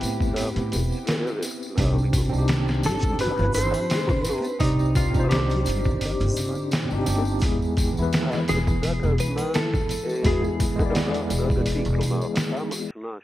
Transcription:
Already playing: B3 C4 E4 G4 B4
0.01 A2, open hi-hat, tambourine
0.20 kick, tambourine
0.36 open hi-hat, tambourine
0.56 A2, closed hi-hat, tambourine
0.72 E1, open hi-hat, tambourine
0.92 tambourine
1.07 snare, open hi-hat, tambourine
1.27 tambourine
1.43 open hi-hat, tambourine
1.63 tambourine
1.77 C2 C4 D4 D#4, kick, open hi-hat, tambourine
1.81 G4
1.98 tambourine
2.13 kick, open hi-hat, tambourine
2.29 C2 C4 D4
2.33 D#4, tambourine
2.38 G4
2.48 snare, open hi-hat, tambourine
2.68 snare, tambourine
2.83 G1 A4, snare, open hi-hat, tambourine
3.03 kick, tambourine
3.19 B4, open hi-hat, tambourine
3.39 G1, tambourine
3.54 G1 C5, open hi-hat, tambourine
3.74 closed hi-hat, tambourine, triangle
3.90 snare, open hi-hat, tambourine
4.09 kick, tambourine
4.23 B4, open hi-hat, tambourine
4.44 tambourine
4.58 C2 C4 D#4 D5, kick, open hi-hat, tambourine
4.63 G4
4.79 tambourine
4.95 F4, kick, open hi-hat, tambourine
5.10 C4 D4
5.14 C2 D#4, kick, tambourine
5.20 C5
5.29 G4, snare, open hi-hat, tambourine
5.50 closed hi-hat, tambourine
5.66 G1, open hi-hat, tambourine
5.84 kick, tambourine
6.01 open hi-hat, tambourine
6.20 G1, closed hi-hat, tambourine
6.36 G1, open hi-hat, tambourine
6.55 tambourine
6.71 snare, open hi-hat, tambourine
6.89 G1 C4 D4 D#4, tambourine
6.94 G4
7.06 G1 C4 D4 D#4, open hi-hat, tambourine
7.10 G4
7.25 tambourine
7.40 E2 G#3 B3 E4, kick, open hi-hat, tambourine
7.46 G#4
7.62 tambourine
7.77 kick, open hi-hat, tambourine
7.93 E3 B3
7.97 E2 E4, tambourine
8.02 B4
8.12 snare, open hi-hat, tambourine
8.32 snare, tambourine
8.48 E1 G#4, snare, open hi-hat, tambourine
8.67 kick, tambourine
8.83 open hi-hat, tambourine
9.03 E1, tambourine
9.18 B1 B4, open hi-hat, tambourine
9.38 closed hi-hat, tambourine, triangle
9.54 A4, snare, open hi-hat, tambourine
9.74 kick, tambourine
9.89 open hi-hat, tambourine
10.09 tambourine
10.23 E2 G#3 B3 E4 G#4, kick, open hi-hat, tambourine
10.28 G#4
10.44 tambourine
10.60 kick, open hi-hat, tambourine
10.76 E2 G#3 B3, kick
10.80 E4, tambourine
10.86 D5
10.95 snare, open hi-hat, tambourine
11.14 closed hi-hat, tambourine
11.30 E1, open hi-hat, tambourine
11.50 kick, tambourine
11.66 open hi-hat, tambourine
11.85 E1, closed hi-hat, tambourine
12.01 B1, open hi-hat, tambourine
12.21 tambourine
12.36 snare, open hi-hat, tambourine
12.57 tambourine
12.71 open hi-hat, tambourine

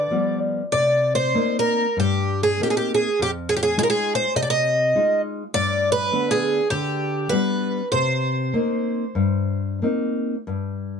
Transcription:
Already playing: D5
0.11 F3 G3 B3
0.72 C3 D5
1.15 C5
1.35 A#3 C4 D#4
1.59 A#4
1.97 G2 G4
2.43 G#4
2.60 A#3 C4 D#4 G4
2.70 G#4
2.77 G4
2.94 G#4
3.19 F2 G4
3.49 G#4
3.57 G4
3.63 G#4
3.77 G#3 D#4 F4 G#4
3.83 A#4
3.90 G#4
4.15 C5
4.36 C3 D#5
4.42 D5
4.50 D#5
4.95 G#3 D#4 F4
5.54 G2 D5
5.92 B4
6.12 D3 B3 D4
6.31 G#4
6.70 D3 G4
7.29 G3 B3 D4 B4
7.92 C3 C5
8.54 A#3 C4 D#4
9.15 G2
9.82 A#3 C4 D#4
10.47 G2

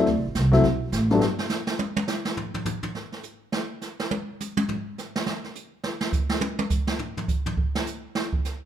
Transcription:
Already playing: D5
0.06 D2, brush sweep, kick, snare
0.16 C2
0.25 A1
0.35 C2, kick, snare, hi-hat pedal
0.52 F#3 A3 C4 E4, snare
0.63 B1, brush sweep, kick, snare
0.92 A1, kick, snare, hi-hat pedal
1.10 G2 F#3 A3 B3 D4, snare
1.21 snare
1.39 snare
1.50 snare, hi-hat pedal
1.67 snare
1.79 high tom
1.96 high tom
2.08 snare, hi-hat pedal
2.25 snare
2.37 floor tom
2.54 floor tom
2.65 floor tom, hi-hat pedal
2.83 floor tom
2.95 snare
3.12 snare
3.23 hi-hat pedal
3.52 snare
3.81 snare, hi-hat pedal
4.00 snare
4.11 high tom
4.40 hi-hat pedal, high tom
4.57 high tom
4.69 floor tom
4.98 snare, hi-hat pedal
5.16 snare
5.26 snare
5.44 snare
5.55 hi-hat pedal
5.84 snare
6.01 snare
6.12 kick, hi-hat pedal
6.29 snare
6.41 high tom
6.59 high tom
6.70 kick, hi-hat pedal
6.87 snare
6.99 floor tom
7.17 floor tom
7.28 kick, hi-hat pedal
7.46 floor tom
7.57 kick
7.75 snare
7.86 hi-hat pedal
8.15 snare
8.33 kick
8.45 snare, hi-hat pedal

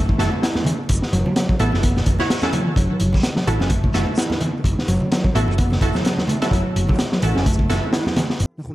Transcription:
Already playing: F#1 A3 E4 F#4 A4
0.09 kick, high conga
0.18 F#1 E4 F#4 A4, snare, closed hi-hat
0.32 low conga
0.42 E4, snare, closed hi-hat
0.55 snare, low conga
0.65 E3, closed hi-hat, high conga
0.89 F#1, kick, closed hi-hat
1.02 snare
1.12 F#1 F#3, closed hi-hat
1.26 high conga
1.36 F#3, snare, closed hi-hat
1.49 F#3, kick
1.59 A1 B3 E4 F#4 A4, closed hi-hat
1.72 F#1, snare, low conga
1.83 B3, kick, closed hi-hat
1.96 snare, high conga
2.06 F#1, kick, closed hi-hat
2.19 E4 F#4 C#5, snare, low conga
2.30 snare, closed hi-hat
2.42 C#4 E4 F#4 A4, snare, low conga
2.53 F#3, closed hi-hat, high conga
2.66 E3
2.76 F#1 F#3, kick, closed hi-hat
3.00 F#1, closed hi-hat
3.13 kick, high conga
3.23 snare, closed hi-hat
3.36 F#3, snare
3.47 A1 E3 E4 F#4 A4, closed hi-hat
3.60 F#1 C#4, snare, low conga
3.70 A3, kick, closed hi-hat
3.83 kick, high conga
3.94 F#1 E4 F#4 A4, snare, closed hi-hat
4.06 low conga
4.18 E4, snare, closed hi-hat
4.30 snare, low conga
4.40 E3, closed hi-hat, high conga
4.64 F#1, kick, closed hi-hat
4.79 snare
4.88 F#1 F#3, closed hi-hat
5.00 high conga
5.11 F#3, snare, closed hi-hat
5.24 F#3, kick
5.35 A1 B3 E4 F#4 A4, closed hi-hat
5.48 F#1, low conga
5.58 B3, kick, closed hi-hat
5.70 snare, high conga
5.81 F#1 E4 F#4 A4, kick, closed hi-hat
5.95 F#3, snare, low conga
6.05 snare, closed hi-hat
6.17 F#3, snare, low conga
6.28 A3, closed hi-hat, high conga
6.42 F#3 E4 F#4 A4, snare, closed hi-hat
6.51 F#1 F#3, kick, closed hi-hat
6.76 F#1, closed hi-hat
6.89 kick, high conga
6.99 snare, closed hi-hat
7.12 F#3, snare
7.22 A1 E3 E4 F#4 A4, closed hi-hat
7.35 F#1 C#4, snare, low conga
7.46 A3, kick, closed hi-hat
7.59 kick, high conga
7.69 F#1 E4 F#4 A4, snare, closed hi-hat
7.83 low conga
7.93 E4, snare, closed hi-hat
8.06 snare, low conga
8.16 E3, snare, closed hi-hat, high conga
8.30 snare
8.40 F#1, closed hi-hat

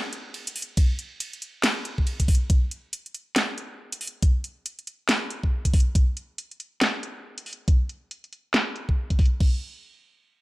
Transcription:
0.13 closed hi-hat
0.34 ride
0.47 closed hi-hat
0.56 open hi-hat
0.62 closed hi-hat
0.77 kick, closed hi-hat, ride
0.99 closed hi-hat
1.20 closed hi-hat, ride
1.33 closed hi-hat
1.42 closed hi-hat
1.64 snare, closed hi-hat, ride
1.85 closed hi-hat
1.98 kick
2.07 closed hi-hat, ride
2.20 kick, closed hi-hat
2.28 kick, open hi-hat
2.35 closed hi-hat
2.50 kick, closed hi-hat
2.71 closed hi-hat
2.93 closed hi-hat
3.06 closed hi-hat
3.14 closed hi-hat
3.36 snare, closed hi-hat
3.58 closed hi-hat
3.92 closed hi-hat
4.01 open hi-hat
4.07 closed hi-hat
4.22 kick, closed hi-hat
4.44 closed hi-hat
4.66 closed hi-hat
4.79 closed hi-hat
4.87 closed hi-hat
5.09 snare, closed hi-hat
5.30 closed hi-hat
5.43 kick
5.65 kick, closed hi-hat
5.74 kick, open hi-hat
5.80 closed hi-hat
5.95 kick, closed hi-hat
6.17 closed hi-hat
6.38 closed hi-hat
6.51 closed hi-hat
6.60 closed hi-hat
6.81 snare, closed hi-hat
7.03 closed hi-hat
7.38 closed hi-hat
7.46 open hi-hat
7.53 closed hi-hat
7.68 kick, closed hi-hat
7.89 closed hi-hat
8.11 closed hi-hat
8.24 closed hi-hat
8.33 closed hi-hat
8.54 snare, closed hi-hat
8.76 closed hi-hat
8.89 kick
9.10 kick, closed hi-hat
9.19 kick, open hi-hat
9.25 closed hi-hat
9.40 kick, crash

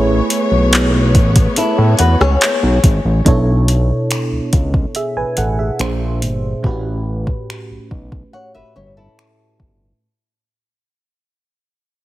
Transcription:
Already playing: A1 A3 B3 E4 G#4 B4 C#5
0.30 closed hi-hat
0.51 B1
0.73 clap, closed hi-hat
1.15 A1, kick, closed hi-hat
1.36 kick, closed hi-hat
1.56 E4 A4, closed hi-hat
1.78 A2
1.99 E2 F#4 B4 F#5, closed hi-hat
2.21 C#2 G#4 C#5, cross-stick
2.41 clap, closed hi-hat
2.63 B1
2.84 G#1, kick, closed hi-hat
3.05 A1
3.25 B1 B2 B3 D4 E4 A4 C#5, kick, closed hi-hat
3.68 closed hi-hat
4.11 finger snap, closed hi-hat
4.32 C#2
4.53 C#2, kick, closed hi-hat
4.74 kick
4.95 G#4 E5, closed hi-hat
5.16 A1 B4 G#5
5.37 A1 A4 F#5, closed hi-hat
5.59 G#4 E5
5.79 A#1 A#2 A#3 D4 G#4 C5, finger snap, closed hi-hat
6.22 G1, closed hi-hat
6.63 A1 A2 A3 C4 F#4 G4 B4, kick
6.71 C#4
7.27 kick
7.50 finger snap
7.70 B1
7.91 B1, kick
8.12 kick
8.33 C#5 F#5
8.54 G1 B4 E5
8.76 G1 G4 C#5
8.97 E4 A4
9.19 finger snap
9.60 G1, kick

